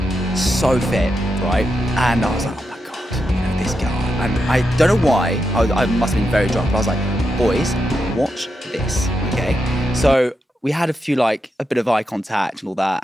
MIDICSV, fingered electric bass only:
0, 0, Header, 1, 2, 480
1, 0, Start_track
1, 0, Tempo, 708383
1, 1033, Time_signature, 4, 2, 24, 8
1, 6871, End_track
2, 0, Start_track
2, 0, Title_t, "Fingered electric bass"
2, 0, Program_c, 0, 33
2, 0, Note_on_c, 0, 30, 100
2, 288, Note_off_c, 0, 30, 0
2, 312, Note_on_c, 0, 23, 100
2, 648, Note_off_c, 0, 23, 0
2, 672, Note_on_c, 0, 31, 94
2, 1007, Note_off_c, 0, 31, 0
2, 1033, Note_on_c, 0, 23, 100
2, 1486, Note_off_c, 0, 23, 0
2, 1512, Note_on_c, 0, 25, 97
2, 1624, Note_off_c, 0, 25, 0
2, 2115, Note_on_c, 0, 23, 78
2, 2225, Note_off_c, 0, 23, 0
2, 2231, Note_on_c, 0, 30, 102
2, 2454, Note_off_c, 0, 30, 0
2, 2471, Note_on_c, 0, 23, 78
2, 2583, Note_off_c, 0, 23, 0
2, 2590, Note_on_c, 0, 23, 88
2, 2925, Note_off_c, 0, 23, 0
2, 2950, Note_on_c, 0, 23, 101
2, 3403, Note_off_c, 0, 23, 0
2, 3792, Note_on_c, 0, 30, 104
2, 4126, Note_off_c, 0, 30, 0
2, 4153, Note_on_c, 0, 23, 96
2, 4487, Note_off_c, 0, 23, 0
2, 4511, Note_on_c, 0, 31, 86
2, 4846, Note_off_c, 0, 31, 0
2, 4874, Note_on_c, 0, 23, 92
2, 5325, Note_off_c, 0, 23, 0
2, 5354, Note_on_c, 0, 25, 98
2, 5464, Note_off_c, 0, 25, 0
2, 5955, Note_on_c, 0, 23, 80
2, 6065, Note_off_c, 0, 23, 0
2, 6074, Note_on_c, 0, 30, 106
2, 6296, Note_off_c, 0, 30, 0
2, 6315, Note_on_c, 0, 23, 80
2, 6425, Note_off_c, 0, 23, 0
2, 6430, Note_on_c, 0, 23, 90
2, 6766, Note_off_c, 0, 23, 0
2, 6791, Note_on_c, 0, 23, 102
2, 6871, Note_off_c, 0, 23, 0
2, 6871, End_track
0, 0, End_of_file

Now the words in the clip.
so fit, right? And I was like, oh my God, you know, this girl. And I don't know why, I, was, I must have been very drunk, but I was like, boys, watch this, okay? So we had a few, like, a bit of eye contact and all that.